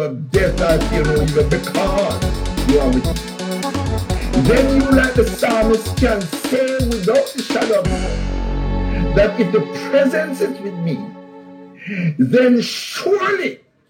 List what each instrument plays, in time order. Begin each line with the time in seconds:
0.33 detuned saw bass F#1, string section F#3 C#4 A4, tonewheel organ F#3, kick, ride, tambourine
0.46 tambourine
0.58 tonewheel organ F#3, snare, ride
0.69 detuned saw bass F#1, tonewheel organ E3, snare, tambourine
0.81 tonewheel organ A3, snare, ride, tambourine
0.92 snare, tambourine
1.05 tonewheel organ F#4, snare, ride
1.16 detuned saw bass F#1, tonewheel organ F#3, kick, tambourine
1.28 ride, tambourine
1.40 kick, tambourine
1.51 tonewheel organ F#3, ride
1.64 tambourine
1.75 tonewheel organ A3, snare, ride, tambourine
1.86 detuned saw bass E1, tonewheel organ C#4, tambourine
1.98 ride
2.10 detuned saw bass F#2, ride, tambourine
2.22 detuned saw bass F#1, tonewheel organ F#3, kick, ride, tambourine
2.34 tambourine
2.45 ride
2.57 detuned saw bass F#1, snare, tambourine
2.69 snare, ride, tambourine
2.81 tonewheel organ C#4, tambourine
2.93 ride
3.04 detuned saw bass F#1, tonewheel organ E3, kick, tambourine
3.15 string section B3, ride, tambourine
3.28 ride, tambourine
3.39 tonewheel organ F#3, ride
3.51 tambourine
3.63 tonewheel organ C#4, ride, tambourine
3.74 detuned saw bass F#2, tonewheel organ C#4, snare, tambourine
3.86 tonewheel organ A3, kick, ride
3.98 tambourine
4.10 detuned saw bass F#1, tonewheel organ F#3, kick, ride, tambourine
4.21 tambourine
4.33 tonewheel organ F#3, snare, ride
4.45 detuned saw bass F#1, tonewheel organ E3, snare, tambourine
4.56 tonewheel organ A3, snare, ride, tambourine
4.68 snare, tambourine
4.80 tonewheel organ F#4, snare, ride
4.92 detuned saw bass F#1, tonewheel organ F#3, kick, tambourine
5.03 ride, tambourine
5.15 kick, tambourine
5.27 tonewheel organ F#3, ride
5.39 tambourine
5.50 tonewheel organ A3, snare, ride, tambourine
5.61 detuned saw bass E1, tonewheel organ C#4, tambourine
5.74 ride
5.85 detuned saw bass F#2, ride, tambourine
5.97 kick, ride, tambourine
6.09 tambourine
6.21 ride
6.32 snare, tambourine
6.44 snare, ride, tambourine
6.56 tambourine
6.68 ride
6.80 kick, tambourine
6.91 ride, tambourine
7.03 ride, tambourine
7.15 ride
7.26 tambourine
7.38 ride, tambourine
7.50 snare, tambourine
7.62 snare, ride
7.73 tambourine
7.84 detuned saw bass F#1, tonewheel organ F#3, string section F#3 C#4 A4, kick, crash